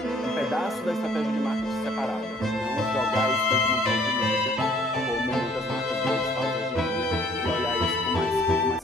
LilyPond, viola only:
\new Staff \with { instrumentName = "Viola" } { \time 3/4 \key a \minor \tempo 4 = 83 a4 a4 a4 | c''8 e''4. d''8 c''8 | e''8 d''8 c''2 | b'8 a'4. g'4 | }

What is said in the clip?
um pedaço da estratégia de marketing separada e não jogar isso dentro de um pool de mídia como muitas marcas grandes fazem hoje em dia, e olhar isso com mais, com mais